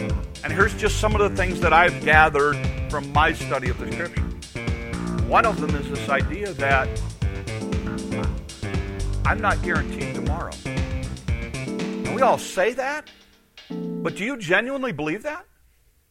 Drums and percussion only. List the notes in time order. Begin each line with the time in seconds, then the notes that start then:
0.10 kick, closed hi-hat, shaker
0.23 closed hi-hat
0.35 open hi-hat, shaker
0.49 closed hi-hat, shaker
0.60 kick, snare, closed hi-hat, shaker
0.75 closed hi-hat
0.86 open hi-hat, shaker
1.00 closed hi-hat, shaker
1.11 kick, closed hi-hat, shaker
1.26 closed hi-hat
1.37 open hi-hat, shaker
1.50 snare, closed hi-hat, shaker
1.62 kick, snare, closed hi-hat, shaker
1.76 closed hi-hat
1.88 open hi-hat, shaker
2.02 closed hi-hat, shaker
2.13 kick, closed hi-hat, shaker
2.27 closed hi-hat
2.39 open hi-hat, shaker
2.53 closed hi-hat, shaker
2.64 kick, snare, closed hi-hat, shaker
2.78 kick, closed hi-hat
2.90 open hi-hat, shaker
3.03 closed hi-hat, shaker
3.15 kick, closed hi-hat, shaker
3.29 snare, closed hi-hat
3.41 open hi-hat, shaker
3.54 closed hi-hat, shaker
3.66 kick, snare, closed hi-hat, shaker
3.80 closed hi-hat
3.92 open hi-hat, shaker
4.05 closed hi-hat, shaker
4.17 kick, closed hi-hat, shaker
4.31 closed hi-hat
4.42 open hi-hat, shaker
4.56 closed hi-hat, shaker
4.67 kick, snare, closed hi-hat, shaker
4.82 closed hi-hat
4.93 open hi-hat, shaker
5.07 closed hi-hat, shaker
5.18 kick, closed hi-hat, shaker
5.32 closed hi-hat
5.44 open hi-hat, shaker
5.57 snare, closed hi-hat, shaker
5.69 kick, snare, closed hi-hat, shaker
5.83 closed hi-hat
5.95 open hi-hat, shaker
6.08 closed hi-hat, shaker
6.20 kick, closed hi-hat, shaker
6.34 closed hi-hat
6.46 open hi-hat, shaker
6.59 closed hi-hat, shaker
6.71 kick, snare, closed hi-hat, shaker
6.85 kick, closed hi-hat
6.96 open hi-hat, shaker
7.10 closed hi-hat, shaker
7.22 kick, closed hi-hat, shaker
7.35 snare, closed hi-hat
7.47 open hi-hat, shaker
7.61 closed hi-hat, shaker
7.72 kick, snare, closed hi-hat, shaker
7.86 closed hi-hat
7.98 open hi-hat, shaker
8.12 closed hi-hat, shaker
8.24 kick, closed hi-hat, shaker
8.37 closed hi-hat
8.49 open hi-hat, shaker
8.63 closed hi-hat, shaker
8.74 kick, snare, closed hi-hat, shaker
8.88 closed hi-hat
9.00 open hi-hat, shaker
9.13 closed hi-hat, shaker
9.25 kick, closed hi-hat, shaker
9.39 closed hi-hat
9.50 open hi-hat, shaker
9.63 snare, closed hi-hat, shaker
9.75 kick, snare, closed hi-hat, shaker
9.89 closed hi-hat
10.01 open hi-hat, shaker
10.15 closed hi-hat, shaker
10.26 kick, closed hi-hat, shaker
10.40 closed hi-hat
10.52 open hi-hat, shaker
10.66 closed hi-hat, shaker
10.77 kick, snare, closed hi-hat, shaker
10.91 kick, closed hi-hat
11.03 open hi-hat, shaker
11.17 closed hi-hat, shaker
11.28 kick, closed hi-hat, shaker
11.42 snare, closed hi-hat
11.54 open hi-hat, shaker
11.68 closed hi-hat, shaker
11.79 snare, closed hi-hat, shaker
11.93 closed hi-hat
12.05 open hi-hat, shaker
12.18 closed hi-hat, shaker
12.31 crash, shaker
12.56 open hi-hat, shaker
12.70 shaker
12.82 shaker
13.07 open hi-hat, shaker
13.21 shaker
13.33 shaker
13.57 open hi-hat, shaker
13.72 shaker
13.83 shaker
14.08 open hi-hat, shaker